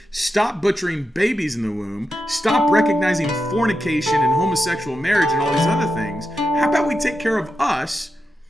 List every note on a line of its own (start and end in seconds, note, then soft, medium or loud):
0.01 0.34 F4 medium
0.34 1.63 E4 medium
2.11 4.72 E4 medium
2.49 5.29 D4 medium
3.24 5.58 B2 soft
3.29 5.33 B4 medium
4.06 5.14 A4 medium
5.15 5.52 A4 medium
5.22 5.53 G4 medium
5.40 7.14 E5 soft
5.40 6.96 G5 soft
5.46 7.52 B4 soft
5.46 7.30 D5 soft
5.52 7.89 G4 medium
5.52 7.71 A4 soft
5.57 7.86 E3 medium
5.57 8.19 E4 medium
6.37 8.34 D4 medium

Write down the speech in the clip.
Stop butchering babies in the womb? Stop recognizing fornication and homosexual marriage and all these other things? How about we take care of us